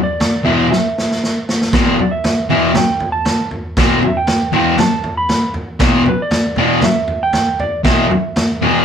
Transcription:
0.03 0.45 D5 loud
0.20 snare loud
0.20 floor tom loud
0.44 0.65 E2 medium
0.44 0.66 B2 loud
0.44 0.66 E3 loud
0.44 0.52 E5 medium
0.44 floor tom medium
0.70 1.44 E5 medium
0.70 snare medium
0.98 snare medium
1.11 snare medium
1.24 snare medium
1.49 snare medium
1.62 snare medium
1.73 1.94 E2 medium
1.73 1.95 B2 medium
1.73 1.95 E3 medium
1.73 kick loud
1.73 snare loud
1.73 floor tom medium
1.99 2.13 D5 medium
1.99 floor tom medium
2.11 2.49 E5 medium
2.24 snare loud
2.24 floor tom medium
2.50 2.70 E2 medium
2.50 2.71 B2 medium
2.50 2.71 E3 medium
2.50 2.77 E5 medium
2.50 floor tom medium
2.75 3.12 G5 loud
2.75 snare loud
2.75 floor tom medium
3.00 floor tom medium
3.12 3.49 A5 loud
3.25 snare loud
3.25 floor tom medium
3.51 floor tom medium
3.77 3.98 E2 medium
3.77 3.98 B2 loud
3.77 3.99 E3 loud
3.77 kick loud
3.77 snare loud
3.77 floor tom loud
4.02 floor tom medium
4.07 4.18 E5 medium
4.17 4.54 G5 medium
4.27 snare loud
4.27 floor tom medium
4.52 4.73 E2 loud
4.52 4.74 B2 medium
4.52 4.74 E3 loud
4.52 4.79 G5 medium
4.52 floor tom medium
4.78 5.17 A5 medium
4.78 snare loud
4.78 floor tom medium
5.04 floor tom medium
5.17 5.53 B5 loud
5.29 snare loud
5.29 floor tom medium
5.54 floor tom medium
5.79 6.01 E2 medium
5.79 6.01 B2 loud
5.79 6.01 E3 loud
5.79 kick loud
5.79 snare loud
5.79 floor tom medium
6.06 6.21 B4 medium
6.06 floor tom medium
6.22 6.59 D5 loud
6.31 snare loud
6.31 floor tom medium
6.56 6.78 E2 medium
6.56 6.79 B2 loud
6.56 6.79 E3 medium
6.56 6.85 D5 medium
6.56 floor tom medium
6.81 7.23 E5 loud
6.81 snare loud
6.81 floor tom medium
7.08 floor tom medium
7.23 7.62 G5 loud
7.33 snare medium
7.33 floor tom medium
7.59 7.84 D5 loud
7.59 floor tom medium
7.84 8.05 E2 medium
7.84 8.06 B2 loud
7.84 8.06 E3 medium
7.84 8.84 E5 medium
7.84 kick loud
7.84 snare loud
7.84 floor tom medium
8.11 floor tom medium
8.36 snare loud
8.36 floor tom medium
8.62 8.83 E2 medium
8.62 8.83 B2 loud
8.62 8.83 E3 medium
8.62 floor tom medium

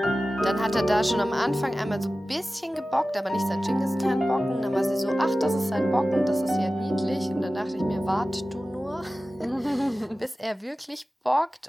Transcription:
0.03 0.38 C2 soft
0.03 0.36 F5 medium
0.03 0.38 F6 medium
0.38 0.72 G3 soft
0.38 0.72 A3 soft
0.38 0.72 A4 soft
0.38 0.72 D#5 soft
0.38 0.74 D#6 medium
0.74 1.10 D2 soft
0.74 1.07 F#3 soft
0.74 1.07 A3 soft
0.74 1.08 A4 soft
0.74 1.08 D5 soft
0.74 1.10 D6 medium
1.09 1.36 G3 soft
1.09 1.40 A#3 soft
1.09 1.40 G4 soft
1.09 3.09 A#4 soft
1.09 3.12 A#5 medium
1.47 1.74 D3 soft
1.85 2.11 G2 soft
2.74 2.93 D#5 medium
2.93 3.30 D5 soft
3.29 3.66 G2 soft
3.29 3.66 A#5 medium
3.66 4.00 G3 soft
3.66 4.00 C4 soft
3.66 4.00 G4 soft
3.66 4.02 A5 medium
4.03 4.35 G3 soft
4.03 4.36 C4 soft
4.03 4.36 G4 soft
4.03 4.21 G5 medium
4.21 4.38 F5 medium
4.38 4.72 C3 soft
4.38 4.72 D#5 medium
4.73 5.05 G3 soft
4.73 5.06 C4 soft
4.73 5.06 G4 soft
4.73 5.08 D5 medium
5.08 5.39 G3 soft
5.08 5.40 C4 soft
5.08 5.40 G4 soft
5.08 5.25 C5 medium
5.24 5.41 A#4 medium
5.41 5.76 G2 soft
5.41 5.76 A4 medium
5.75 6.10 F#3 soft
5.75 6.10 C4 soft
5.75 6.10 D4 soft
5.75 6.12 C5 medium
6.12 6.47 F#3 soft
6.12 6.47 C4 soft
6.12 6.48 D4 soft
6.12 6.49 D5 medium
6.48 6.88 G2 soft
6.48 7.11 F#5 medium
6.89 7.30 F#3 soft
6.89 7.30 C4 soft
6.89 7.31 D4 soft
7.35 7.77 F#3 soft
7.35 7.77 C4 soft
7.35 7.77 D4 soft
7.79 10.26 G1 soft
7.79 10.26 D2 soft
7.79 10.26 G3 soft
7.79 10.26 A#3 soft
7.79 10.26 D4 soft
7.79 10.26 G4 soft
7.79 10.26 A#5 soft

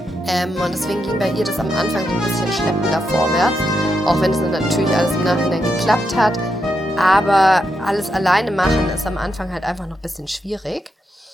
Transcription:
0.00 0.28 F3 medium
0.00 0.28 D4 medium
0.07 0.49 F2 medium
0.07 concert bass drum medium
0.07 snare medium
0.16 0.28 F4 medium
0.32 0.41 F3 medium
0.32 0.41 D4 medium
0.32 0.41 F4 medium
0.43 0.53 D4 medium
0.54 0.99 D#2 medium
0.54 2.54 G3 medium
0.54 1.59 C4 loud
0.54 2.54 D#4 medium
0.54 0.62 C5 loud
0.54 0.68 C5 loud
0.54 concert bass drum medium
0.54 snare medium
0.54 crash medium
0.70 snare medium
0.81 0.91 G3 medium
0.81 0.92 D#4 medium
0.81 1.05 A#4 loud
0.81 0.88 A#4 medium
0.81 snare medium
1.07 1.49 A#1 medium
1.07 1.12 A#4 loud
1.07 1.19 A#4 medium
1.07 concert bass drum medium
1.19 1.25 D#5 loud
1.19 1.31 D#5 loud
1.33 1.42 G3 medium
1.33 1.42 D#4 medium
1.33 snare medium
1.44 1.56 D5 loud
1.44 1.51 D5 loud
1.57 2.00 D#2 loud
1.57 2.56 A#3 medium
1.57 concert bass drum medium
1.57 snare medium
1.69 1.93 D#5 loud
1.69 1.94 D#5 loud
1.69 snare medium
1.82 1.92 G3 medium
1.82 1.92 D#4 medium
1.82 snare medium
1.95 2.08 C5 loud
2.07 2.50 A#1 loud
2.07 2.20 A#4 loud
2.07 2.21 A#4 medium
2.07 concert bass drum medium
2.07 snare medium
2.19 2.44 G#4 loud
2.19 2.27 G#4 loud
2.33 2.42 G3 medium
2.33 2.43 D#4 medium
2.45 2.57 G4 loud
2.45 2.58 G4 loud
2.45 snare medium
2.57 3.01 G#1 loud
2.57 4.61 D#3 loud
2.57 4.57 D#4 loud
2.57 3.10 F4 loud
2.57 2.69 G#4 loud
2.57 2.64 G#4 loud
2.57 concert bass drum medium
2.57 snare medium
2.57 crash soft
2.71 snare medium
2.82 2.93 G#3 loud
2.82 2.93 C4 medium
2.82 2.93 D#4 loud
2.82 2.94 A#4 loud
2.82 2.90 A#4 loud
2.82 snare medium
3.08 3.51 D#2 loud
3.08 4.60 D#4 loud
3.08 4.56 C5 loud
3.08 4.57 C5 loud
3.08 concert bass drum medium
3.34 3.43 G#3 medium
3.34 3.43 C4 loud
3.34 3.43 D#4 medium
3.34 snare medium
3.59 4.01 G#1 loud
3.59 concert bass drum medium
3.59 snare medium
3.72 snare medium
3.84 3.94 G#3 loud
3.84 3.94 C4 loud
3.84 3.93 D#4 loud
3.84 snare medium
4.09 4.52 D#2 loud
4.09 concert bass drum loud
4.09 snare medium
4.34 4.43 G#3 medium
4.34 4.43 C4 medium
4.34 4.43 D#4 medium
4.47 snare medium
4.58 5.05 A1 loud
4.58 5.58 D#3 loud
4.58 5.06 F3 loud
4.58 5.06 C4 loud
4.58 5.62 C4 loud
4.58 5.07 D4 loud
4.58 5.06 D#4 loud
4.58 4.66 F5 loud
4.58 4.71 F5 loud
4.58 concert bass drum loud
4.58 snare medium
4.58 crash soft
4.73 snare medium
4.85 4.91 D5 loud
4.85 5.09 D5 loud
4.85 snare medium
5.10 5.55 A1 loud
5.10 5.58 F3 loud
5.10 5.57 C4 medium
5.10 5.58 C4 loud
5.10 5.58 D#4 loud
5.10 5.16 D#5 medium
5.10 5.36 D#5 loud
5.10 concert bass drum medium
5.36 5.43 D#5 loud
5.36 5.48 D#5 loud
5.36 snare medium
5.61 5.98 A#1 loud
5.61 6.10 G#3 loud
5.61 6.62 G#3 medium
5.61 6.08 A#3 medium
5.61 6.61 A#3 medium
5.61 6.09 A#3 medium
5.61 6.10 F4 loud
5.61 5.67 D5 loud
5.61 5.86 D5 loud
5.61 concert bass drum medium
5.61 snare medium
5.74 snare medium
5.86 6.12 C5 loud
5.86 5.93 C5 loud
5.86 snare medium
6.11 6.56 A#1 medium
6.11 6.58 G#3 medium
6.11 6.58 A#3 medium
6.11 6.58 F4 medium
6.11 6.59 F4 loud
6.11 6.23 A#4 loud
6.11 6.36 A#4 medium
6.11 concert bass drum medium
6.11 snare medium
6.37 6.43 D5 medium
6.37 6.49 D5 loud
6.50 snare medium
6.62 7.07 D#2 medium
6.62 8.34 G3 medium
6.62 8.35 G3 medium
6.62 8.35 A#3 medium
6.62 8.34 D#4 medium
6.62 7.05 G4 medium
6.62 8.09 D#5 loud
6.62 8.10 D#5 loud
6.62 concert bass drum medium
6.62 snare medium
6.62 crash soft
6.75 snare medium
6.88 snare medium
7.13 7.57 D#2 medium
7.13 7.24 F4 medium
7.13 concert bass drum medium
7.38 7.49 D#4 medium
7.38 snare medium
7.63 8.08 D#2 medium
7.63 7.75 D#4 medium
7.63 concert bass drum medium
7.63 snare medium
7.76 7.99 G4 medium
8.01 8.26 F4 medium
8.14 8.58 D#2 medium
8.14 concert bass drum medium
8.14 snare medium
8.25 8.49 G4 medium
8.49 8.62 D#4 medium
8.62 8.85 D#2 loud
8.62 8.84 G3 loud
8.62 8.85 G3 loud
8.62 8.84 A#3 loud
8.62 8.86 A#3 loud
8.62 8.85 D#4 loud
8.62 8.84 D#5 loud
8.62 8.92 D#5 loud
8.62 concert bass drum loud
8.62 snare loud
8.62 crash medium

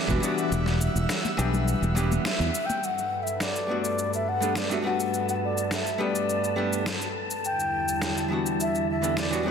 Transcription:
0.00 2.78 G3 medium
0.00 2.78 E5 medium
0.00 2.84 E5 medium
0.00 2.78 F#5 medium
0.00 0.49 D6 medium
0.07 0.17 E1 medium
0.07 0.19 E3 loud
0.07 0.19 G3 medium
0.07 0.19 B3 medium
0.07 0.20 D4 medium
0.07 0.20 F#4 loud
0.07 kick medium
0.07 muted conga soft
0.07 shaker soft
0.20 1.34 E3 medium
0.20 1.34 G3 medium
0.20 1.35 B3 medium
0.20 1.36 D4 medium
0.20 shaker medium
0.25 1.36 F#4 loud
0.38 shaker soft
0.52 0.86 E1 loud
0.52 2.80 E6 medium
0.52 muted conga medium
0.52 shaker soft
0.66 snare soft
0.66 shaker soft
0.81 muted conga soft
0.81 shaker medium
0.95 1.04 E1 loud
0.95 shaker soft
1.09 snare loud
1.09 shaker soft
1.25 muted conga medium
1.25 shaker soft
1.37 1.73 B1 medium
1.37 1.92 E3 loud
1.37 1.92 G3 medium
1.37 1.93 B3 medium
1.37 1.93 D4 loud
1.37 1.93 G4 loud
1.37 shaker medium
1.53 muted conga medium
1.53 high conga medium
1.53 low conga medium
1.53 shaker soft
1.68 shaker soft
1.82 2.16 E1 medium
1.82 shaker soft
1.95 2.22 E3 medium
1.95 2.23 G3 medium
1.95 2.23 B3 medium
1.95 2.23 D4 medium
1.95 2.24 G4 loud
1.95 muted conga medium
1.95 high conga medium
1.95 shaker medium
2.11 high conga medium
2.11 low conga medium
2.11 shaker soft
2.25 2.67 E5 loud
2.25 snare loud
2.25 muted conga medium
2.25 shaker soft
2.39 2.48 E2 loud
2.39 shaker soft
2.55 shaker medium
2.66 2.86 G5 loud
2.66 muted conga medium
2.70 shaker soft
2.83 7.40 G2 medium
2.83 7.40 A4 medium
2.83 7.40 B4 medium
2.83 3.24 F#5 medium
2.83 9.50 A5 medium
2.83 shaker soft
2.98 shaker soft
3.23 3.44 E5 medium
3.27 shaker medium
3.40 3.80 D5 medium
3.40 snare medium
3.40 shaker soft
3.56 shaker soft
3.67 4.37 G3 medium
3.67 4.37 A3 medium
3.67 4.38 B3 medium
3.67 4.39 D4 medium
3.71 4.39 F#4 medium
3.81 4.11 D5 medium
3.81 shaker soft
3.99 shaker soft
4.14 4.30 E5 medium
4.14 shaker soft
4.29 4.59 F#5 medium
4.40 4.66 G3 medium
4.40 4.67 A3 medium
4.40 4.67 B3 medium
4.40 4.67 D4 medium
4.40 4.68 A4 medium
4.40 shaker medium
4.55 4.71 D5 medium
4.55 snare medium
4.55 shaker soft
4.69 4.81 G3 medium
4.69 4.81 A3 medium
4.69 4.81 B3 medium
4.69 4.82 D4 medium
4.69 4.82 F#4 medium
4.69 4.78 E5 medium
4.69 shaker soft
4.82 5.95 G3 medium
4.82 5.96 A3 medium
4.82 5.97 B3 medium
4.82 5.97 D4 medium
4.86 5.98 F#4 medium
4.86 5.26 F#5 medium
5.00 shaker medium
5.14 shaker soft
5.29 5.36 F#5 medium
5.29 shaker soft
5.45 5.70 D5 medium
5.58 shaker medium
5.71 5.99 E5 medium
5.71 snare medium
5.71 shaker soft
5.87 shaker soft
5.98 6.53 G3 medium
5.98 6.54 A3 medium
5.98 6.54 B3 medium
5.98 6.54 D4 medium
5.98 6.55 G4 medium
5.98 6.83 D5 medium
6.15 shaker medium
6.30 shaker soft
6.44 shaker soft
6.56 6.84 G3 medium
6.56 6.84 A3 medium
6.56 6.84 B3 medium
6.56 6.84 D4 medium
6.56 6.85 G4 medium
6.73 shaker medium
6.86 snare medium
6.86 shaker soft
7.02 shaker soft
7.31 shaker medium
7.44 9.50 E2 medium
7.44 9.50 D3 medium
7.44 9.50 G3 medium
7.44 9.50 E4 medium
7.44 8.27 G5 loud
7.44 shaker soft
7.60 shaker soft
7.88 shaker medium
8.02 snare medium
8.02 shaker medium
8.17 shaker soft
8.28 8.98 E3 medium
8.28 8.99 G3 medium
8.28 9.00 B3 medium
8.28 9.00 D4 medium
8.33 9.01 F#4 medium
8.46 shaker medium
8.60 8.87 E5 medium
8.60 shaker medium
8.75 shaker soft
8.91 9.16 E5 medium
9.02 9.28 E3 medium
9.02 9.28 G3 medium
9.02 9.28 B3 medium
9.02 9.29 D4 medium
9.02 9.29 A4 medium
9.02 shaker medium
9.17 9.49 D5 medium
9.17 snare medium
9.17 shaker medium
9.30 9.42 E3 medium
9.30 9.42 G3 medium
9.30 9.43 B3 medium
9.30 9.43 D4 medium
9.30 9.43 F#4 medium
9.30 shaker soft
9.43 9.50 E3 medium
9.43 9.50 G3 medium
9.43 9.50 B3 medium
9.43 9.50 D4 medium

